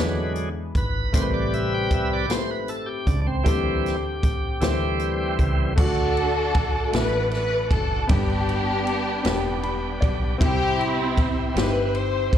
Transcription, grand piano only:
0, 0, Header, 1, 2, 480
1, 0, Start_track
1, 0, Tempo, 772201
1, 710, Time_signature, 6, 3, 24, 8
1, 7695, End_track
2, 0, Start_track
2, 0, Title_t, "Grand piano"
2, 0, Program_c, 0, 0
2, 0, Note_on_c, 0, 52, 53
2, 0, Note_on_c, 0, 56, 59
2, 0, Note_on_c, 0, 59, 56
2, 0, Note_on_c, 0, 62, 55
2, 0, Note_on_c, 0, 64, 55
2, 0, Note_on_c, 0, 71, 67
2, 99, Control_c, 0, 64, 127
2, 475, Note_off_c, 0, 56, 0
2, 477, Note_off_c, 0, 59, 0
2, 479, Note_off_c, 0, 62, 0
2, 481, Note_off_c, 0, 64, 0
2, 481, Note_off_c, 0, 71, 0
2, 686, Note_off_c, 0, 52, 0
2, 699, Note_on_c, 0, 57, 69
2, 705, Note_on_c, 0, 60, 70
2, 706, Note_on_c, 0, 64, 70
2, 708, Note_on_c, 0, 45, 60
2, 712, Note_on_c, 0, 67, 68
2, 718, Control_c, 0, 64, 0
2, 718, Note_on_c, 0, 70, 65
2, 755, Note_off_c, 0, 70, 0
2, 757, Note_on_c, 0, 71, 84
2, 835, Control_c, 0, 64, 127
2, 1193, Note_off_c, 0, 57, 0
2, 1197, Note_off_c, 0, 60, 0
2, 1197, Note_off_c, 0, 64, 0
2, 1200, Note_off_c, 0, 67, 0
2, 1222, Note_off_c, 0, 71, 0
2, 1405, Note_off_c, 0, 45, 0
2, 1421, Note_on_c, 0, 57, 58
2, 1425, Note_on_c, 0, 60, 54
2, 1429, Note_on_c, 0, 64, 59
2, 1433, Note_on_c, 0, 67, 57
2, 1437, Note_on_c, 0, 71, 54
2, 1474, Note_off_c, 0, 71, 0
2, 1478, Note_on_c, 0, 72, 64
2, 1914, Note_off_c, 0, 57, 0
2, 1916, Note_off_c, 0, 60, 0
2, 1919, Note_off_c, 0, 64, 0
2, 1920, Note_off_c, 0, 67, 0
2, 1943, Note_off_c, 0, 72, 0
2, 2145, Note_on_c, 0, 57, 71
2, 2150, Note_on_c, 0, 60, 69
2, 2152, Note_on_c, 0, 62, 70
2, 2153, Note_on_c, 0, 50, 61
2, 2158, Control_c, 0, 64, 0
2, 2159, Note_on_c, 0, 67, 67
2, 2163, Note_on_c, 0, 72, 84
2, 2267, Control_c, 0, 64, 127
2, 2636, Note_off_c, 0, 57, 0
2, 2639, Note_off_c, 0, 60, 0
2, 2640, Note_off_c, 0, 62, 0
2, 2643, Note_off_c, 0, 67, 0
2, 2645, Note_off_c, 0, 72, 0
2, 2846, Note_off_c, 0, 50, 0
2, 2864, Note_on_c, 0, 57, 74
2, 2868, Note_on_c, 0, 62, 70
2, 2871, Note_on_c, 0, 48, 68
2, 2874, Note_on_c, 0, 64, 67
2, 2875, Note_on_c, 0, 67, 64
2, 2877, Control_c, 0, 64, 0
2, 2884, Note_on_c, 0, 72, 83
2, 2983, Control_c, 0, 64, 127
2, 3356, Note_off_c, 0, 57, 0
2, 3358, Note_off_c, 0, 62, 0
2, 3361, Note_off_c, 0, 64, 0
2, 3361, Note_off_c, 0, 67, 0
2, 3366, Note_off_c, 0, 72, 0
2, 3565, Note_off_c, 0, 48, 0
2, 3579, Note_on_c, 0, 57, 83
2, 3588, Note_on_c, 0, 62, 71
2, 3592, Note_on_c, 0, 50, 66
2, 3599, Control_c, 0, 64, 0
2, 3600, Note_on_c, 0, 66, 84
2, 3699, Control_c, 0, 64, 127
2, 4073, Note_off_c, 0, 57, 0
2, 4077, Note_off_c, 0, 62, 0
2, 4083, Note_off_c, 0, 66, 0
2, 4285, Note_off_c, 0, 50, 0
2, 4298, Note_on_c, 0, 57, 69
2, 4310, Note_on_c, 0, 62, 58
2, 4319, Note_on_c, 0, 64, 72
2, 4792, Note_off_c, 0, 57, 0
2, 4798, Note_off_c, 0, 62, 0
2, 4802, Note_off_c, 0, 64, 0
2, 5018, Note_on_c, 0, 59, 79
2, 5027, Note_on_c, 0, 62, 76
2, 5028, Note_on_c, 0, 43, 65
2, 5037, Note_on_c, 0, 67, 92
2, 5038, Control_c, 0, 64, 0
2, 5128, Control_c, 0, 64, 127
2, 5512, Note_off_c, 0, 59, 0
2, 5516, Note_off_c, 0, 62, 0
2, 5521, Note_off_c, 0, 67, 0
2, 5723, Note_off_c, 0, 43, 0
2, 5737, Note_on_c, 0, 59, 81
2, 5747, Note_on_c, 0, 62, 73
2, 5754, Note_on_c, 0, 67, 89
2, 5991, Note_on_c, 0, 83, 69
2, 6212, Note_off_c, 0, 83, 0
2, 6220, Note_on_c, 0, 74, 71
2, 6230, Note_off_c, 0, 59, 0
2, 6235, Note_off_c, 0, 62, 0
2, 6239, Note_off_c, 0, 67, 0
2, 6446, Note_off_c, 0, 74, 0
2, 6454, Note_on_c, 0, 60, 83
2, 6465, Note_on_c, 0, 64, 77
2, 6467, Note_on_c, 0, 48, 69
2, 6473, Note_on_c, 0, 67, 93
2, 6475, Control_c, 0, 64, 0
2, 6581, Control_c, 0, 64, 127
2, 6948, Note_off_c, 0, 60, 0
2, 6954, Note_off_c, 0, 64, 0
2, 6958, Note_off_c, 0, 67, 0
2, 7161, Note_off_c, 0, 48, 0
2, 7174, Note_on_c, 0, 60, 67
2, 7182, Note_on_c, 0, 63, 50
2, 7192, Note_on_c, 0, 67, 74
2, 7224, Note_on_c, 0, 64, 63
2, 7225, Note_off_c, 0, 63, 0
2, 7668, Note_off_c, 0, 60, 0
2, 7677, Note_off_c, 0, 67, 0
2, 7693, Note_off_c, 0, 64, 0
2, 7695, End_track
0, 0, End_of_file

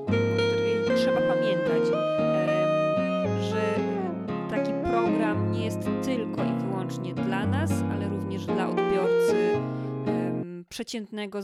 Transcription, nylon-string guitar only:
0, 0, Header, 1, 2, 480
1, 0, Start_track
1, 0, Key_signature, -4, "major"
1, 0, Tempo, 526316
1, 63, Time_signature, 4, 2, 24, 8
1, 9514, End_track
2, 0, Start_track
2, 0, Title_t, "Nylon-string guitar"
2, 0, Program_c, 0, 24
2, 63, Note_on_c, 0, 44, 64
2, 70, Note_on_c, 0, 53, 57
2, 73, Note_on_c, 0, 58, 50
2, 73, Note_on_c, 0, 60, 61
2, 747, Note_off_c, 0, 53, 0
2, 749, Note_off_c, 0, 60, 0
2, 750, Note_off_c, 0, 58, 0
2, 787, Note_on_c, 0, 53, 62
2, 788, Note_on_c, 0, 58, 60
2, 791, Note_on_c, 0, 60, 60
2, 1000, Note_off_c, 0, 44, 0
2, 1036, Note_on_c, 0, 51, 63
2, 1466, Note_off_c, 0, 58, 0
2, 1467, Note_off_c, 0, 53, 0
2, 1468, Note_off_c, 0, 60, 0
2, 1508, Note_on_c, 0, 53, 57
2, 1513, Note_on_c, 0, 60, 61
2, 1514, Note_on_c, 0, 58, 52
2, 1815, Note_off_c, 0, 53, 0
2, 1815, Note_off_c, 0, 60, 0
2, 1816, Note_off_c, 0, 58, 0
2, 1965, Note_off_c, 0, 51, 0
2, 1987, Note_on_c, 0, 51, 65
2, 1991, Note_on_c, 0, 58, 54
2, 1992, Note_on_c, 0, 61, 50
2, 1996, Note_on_c, 0, 66, 57
2, 2667, Note_off_c, 0, 58, 0
2, 2669, Note_off_c, 0, 66, 0
2, 2670, Note_off_c, 0, 61, 0
2, 2697, Note_off_c, 0, 51, 0
2, 2700, Note_on_c, 0, 54, 58
2, 2707, Note_on_c, 0, 60, 59
2, 2948, Note_on_c, 0, 44, 65
2, 3383, Note_off_c, 0, 54, 0
2, 3386, Note_off_c, 0, 60, 0
2, 3424, Note_on_c, 0, 54, 55
2, 3427, Note_on_c, 0, 57, 51
2, 3431, Note_on_c, 0, 60, 63
2, 3865, Note_off_c, 0, 54, 0
2, 3866, Note_off_c, 0, 57, 0
2, 3868, Note_off_c, 0, 60, 0
2, 3881, Note_off_c, 0, 44, 0
2, 3900, Note_on_c, 0, 49, 63
2, 3905, Note_on_c, 0, 53, 51
2, 3905, Note_on_c, 0, 56, 53
2, 3908, Note_on_c, 0, 60, 58
2, 4584, Note_off_c, 0, 56, 0
2, 4585, Note_off_c, 0, 53, 0
2, 4586, Note_off_c, 0, 60, 0
2, 4610, Note_on_c, 0, 53, 60
2, 4616, Note_on_c, 0, 56, 59
2, 4621, Note_on_c, 0, 60, 61
2, 4837, Note_off_c, 0, 49, 0
2, 4861, Note_on_c, 0, 44, 61
2, 5297, Note_off_c, 0, 53, 0
2, 5300, Note_off_c, 0, 56, 0
2, 5303, Note_off_c, 0, 60, 0
2, 5334, Note_on_c, 0, 53, 53
2, 5343, Note_on_c, 0, 56, 54
2, 5347, Note_on_c, 0, 60, 64
2, 5779, Note_off_c, 0, 53, 0
2, 5784, Note_off_c, 0, 56, 0
2, 5786, Note_off_c, 0, 60, 0
2, 5797, Note_off_c, 0, 44, 0
2, 5816, Note_on_c, 0, 52, 58
2, 5821, Note_on_c, 0, 48, 70
2, 5824, Note_on_c, 0, 58, 57
2, 5828, Note_on_c, 0, 61, 55
2, 6500, Note_off_c, 0, 52, 0
2, 6504, Note_off_c, 0, 58, 0
2, 6505, Note_off_c, 0, 61, 0
2, 6536, Note_on_c, 0, 52, 61
2, 6541, Note_on_c, 0, 58, 63
2, 6547, Note_on_c, 0, 61, 65
2, 6757, Note_off_c, 0, 48, 0
2, 6776, Note_on_c, 0, 43, 63
2, 6980, Note_off_c, 0, 52, 0
2, 6983, Note_off_c, 0, 58, 0
2, 6986, Note_off_c, 0, 61, 0
2, 7019, Note_on_c, 0, 52, 57
2, 7023, Note_on_c, 0, 58, 64
2, 7027, Note_on_c, 0, 61, 72
2, 7701, Note_off_c, 0, 52, 0
2, 7703, Note_off_c, 0, 58, 0
2, 7705, Note_off_c, 0, 61, 0
2, 7714, Note_off_c, 0, 43, 0
2, 7732, Note_on_c, 0, 53, 69
2, 7736, Note_on_c, 0, 58, 60
2, 7739, Note_on_c, 0, 63, 52
2, 7745, Note_on_c, 0, 68, 57
2, 8215, Note_off_c, 0, 58, 0
2, 8217, Note_off_c, 0, 63, 0
2, 8218, Note_off_c, 0, 68, 0
2, 8461, Note_on_c, 0, 58, 65
2, 8465, Note_on_c, 0, 63, 55
2, 8472, Note_on_c, 0, 68, 64
2, 8672, Note_off_c, 0, 53, 0
2, 8698, Note_on_c, 0, 48, 68
2, 9142, Note_off_c, 0, 58, 0
2, 9143, Note_off_c, 0, 63, 0
2, 9148, Note_off_c, 0, 68, 0
2, 9177, Note_on_c, 0, 58, 62
2, 9181, Note_on_c, 0, 63, 58
2, 9185, Note_on_c, 0, 68, 61
2, 9514, Note_off_c, 0, 48, 0
2, 9514, Note_off_c, 0, 58, 0
2, 9514, Note_off_c, 0, 63, 0
2, 9514, Note_off_c, 0, 68, 0
2, 9514, End_track
0, 0, End_of_file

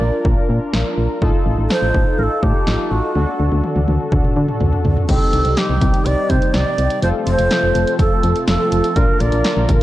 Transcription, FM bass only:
0, 0, Header, 1, 2, 480
1, 0, Start_track
1, 0, Tempo, 483871
1, 1209, Time_signature, 4, 2, 24, 8
1, 9748, End_track
2, 0, Start_track
2, 0, Title_t, "FM bass"
2, 0, Program_c, 0, 39
2, 10, Note_on_c, 0, 34, 104
2, 111, Note_off_c, 0, 34, 0
2, 247, Note_on_c, 0, 34, 102
2, 350, Note_off_c, 0, 34, 0
2, 489, Note_on_c, 0, 46, 97
2, 591, Note_off_c, 0, 46, 0
2, 728, Note_on_c, 0, 34, 101
2, 830, Note_off_c, 0, 34, 0
2, 968, Note_on_c, 0, 34, 98
2, 1070, Note_off_c, 0, 34, 0
2, 1208, Note_on_c, 0, 33, 106
2, 1310, Note_off_c, 0, 33, 0
2, 1447, Note_on_c, 0, 33, 102
2, 1550, Note_off_c, 0, 33, 0
2, 1568, Note_on_c, 0, 33, 94
2, 1670, Note_off_c, 0, 33, 0
2, 1808, Note_on_c, 0, 33, 89
2, 1910, Note_off_c, 0, 33, 0
2, 1929, Note_on_c, 0, 33, 102
2, 2031, Note_off_c, 0, 33, 0
2, 2169, Note_on_c, 0, 33, 99
2, 2271, Note_off_c, 0, 33, 0
2, 2409, Note_on_c, 0, 45, 102
2, 2510, Note_off_c, 0, 45, 0
2, 2649, Note_on_c, 0, 33, 97
2, 2751, Note_off_c, 0, 33, 0
2, 2890, Note_on_c, 0, 33, 95
2, 2991, Note_off_c, 0, 33, 0
2, 3130, Note_on_c, 0, 38, 108
2, 3231, Note_off_c, 0, 38, 0
2, 3369, Note_on_c, 0, 38, 108
2, 3471, Note_off_c, 0, 38, 0
2, 3490, Note_on_c, 0, 38, 99
2, 3591, Note_off_c, 0, 38, 0
2, 3729, Note_on_c, 0, 38, 100
2, 3830, Note_off_c, 0, 38, 0
2, 3849, Note_on_c, 0, 38, 99
2, 3951, Note_off_c, 0, 38, 0
2, 4087, Note_on_c, 0, 38, 97
2, 4190, Note_off_c, 0, 38, 0
2, 4330, Note_on_c, 0, 50, 93
2, 4431, Note_off_c, 0, 50, 0
2, 4570, Note_on_c, 0, 38, 98
2, 4671, Note_off_c, 0, 38, 0
2, 4810, Note_on_c, 0, 38, 99
2, 4911, Note_off_c, 0, 38, 0
2, 5048, Note_on_c, 0, 36, 113
2, 5150, Note_off_c, 0, 36, 0
2, 5288, Note_on_c, 0, 36, 96
2, 5390, Note_off_c, 0, 36, 0
2, 5408, Note_on_c, 0, 36, 95
2, 5510, Note_off_c, 0, 36, 0
2, 5649, Note_on_c, 0, 36, 98
2, 5751, Note_off_c, 0, 36, 0
2, 5769, Note_on_c, 0, 36, 103
2, 5870, Note_off_c, 0, 36, 0
2, 6008, Note_on_c, 0, 36, 96
2, 6110, Note_off_c, 0, 36, 0
2, 6249, Note_on_c, 0, 48, 102
2, 6351, Note_off_c, 0, 48, 0
2, 6488, Note_on_c, 0, 36, 106
2, 6590, Note_off_c, 0, 36, 0
2, 6729, Note_on_c, 0, 36, 100
2, 6830, Note_off_c, 0, 36, 0
2, 6969, Note_on_c, 0, 29, 116
2, 7070, Note_off_c, 0, 29, 0
2, 7209, Note_on_c, 0, 29, 103
2, 7311, Note_off_c, 0, 29, 0
2, 7330, Note_on_c, 0, 29, 98
2, 7431, Note_off_c, 0, 29, 0
2, 7571, Note_on_c, 0, 29, 96
2, 7672, Note_off_c, 0, 29, 0
2, 7691, Note_on_c, 0, 29, 101
2, 7792, Note_off_c, 0, 29, 0
2, 7927, Note_on_c, 0, 29, 101
2, 8030, Note_off_c, 0, 29, 0
2, 8171, Note_on_c, 0, 41, 101
2, 8272, Note_off_c, 0, 41, 0
2, 8411, Note_on_c, 0, 29, 90
2, 8512, Note_off_c, 0, 29, 0
2, 8651, Note_on_c, 0, 29, 91
2, 8752, Note_off_c, 0, 29, 0
2, 8889, Note_on_c, 0, 34, 112
2, 8990, Note_off_c, 0, 34, 0
2, 9131, Note_on_c, 0, 34, 111
2, 9232, Note_off_c, 0, 34, 0
2, 9251, Note_on_c, 0, 34, 93
2, 9352, Note_off_c, 0, 34, 0
2, 9490, Note_on_c, 0, 34, 96
2, 9591, Note_off_c, 0, 34, 0
2, 9610, Note_on_c, 0, 34, 104
2, 9711, Note_off_c, 0, 34, 0
2, 9748, End_track
0, 0, End_of_file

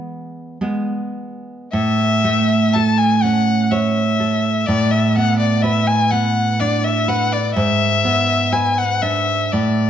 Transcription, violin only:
0, 0, Header, 1, 2, 480
1, 0, Start_track
1, 0, Key_signature, 3, "major"
1, 0, Tempo, 1121495
1, 735, Time_signature, 3, 2, 24, 8
1, 735, Tempo, 1016949
1, 1215, Tempo, 966184
1, 4095, Tempo, 1008403
1, 4743, End_track
2, 0, Start_track
2, 0, Title_t, "Violin"
2, 0, Program_c, 0, 40
2, 738, Note_on_c, 0, 76, 95
2, 1214, Note_on_c, 0, 81, 78
2, 1221, Note_off_c, 0, 76, 0
2, 1335, Note_on_c, 0, 80, 85
2, 1343, Note_off_c, 0, 81, 0
2, 1459, Note_on_c, 0, 78, 80
2, 1467, Note_off_c, 0, 80, 0
2, 1699, Note_on_c, 0, 76, 74
2, 1707, Note_off_c, 0, 78, 0
2, 2174, Note_on_c, 0, 74, 89
2, 2182, Note_off_c, 0, 76, 0
2, 2295, Note_on_c, 0, 76, 82
2, 2303, Note_off_c, 0, 74, 0
2, 2417, Note_on_c, 0, 78, 94
2, 2425, Note_off_c, 0, 76, 0
2, 2532, Note_off_c, 0, 78, 0
2, 2535, Note_on_c, 0, 74, 77
2, 2650, Note_on_c, 0, 76, 87
2, 2657, Note_off_c, 0, 74, 0
2, 2773, Note_on_c, 0, 80, 95
2, 2780, Note_off_c, 0, 76, 0
2, 2891, Note_on_c, 0, 78, 89
2, 2899, Note_off_c, 0, 80, 0
2, 3135, Note_on_c, 0, 74, 81
2, 3143, Note_off_c, 0, 78, 0
2, 3254, Note_on_c, 0, 76, 83
2, 3261, Note_off_c, 0, 74, 0
2, 3378, Note_on_c, 0, 78, 92
2, 3385, Note_off_c, 0, 76, 0
2, 3494, Note_on_c, 0, 74, 78
2, 3502, Note_off_c, 0, 78, 0
2, 3603, Note_off_c, 0, 74, 0
2, 3606, Note_on_c, 0, 76, 106
2, 4091, Note_on_c, 0, 80, 84
2, 4098, Note_off_c, 0, 76, 0
2, 4214, Note_on_c, 0, 78, 86
2, 4221, Note_off_c, 0, 80, 0
2, 4326, Note_on_c, 0, 76, 80
2, 4333, Note_off_c, 0, 78, 0
2, 4565, Note_on_c, 0, 74, 66
2, 4572, Note_off_c, 0, 76, 0
2, 4743, Note_off_c, 0, 74, 0
2, 4743, End_track
0, 0, End_of_file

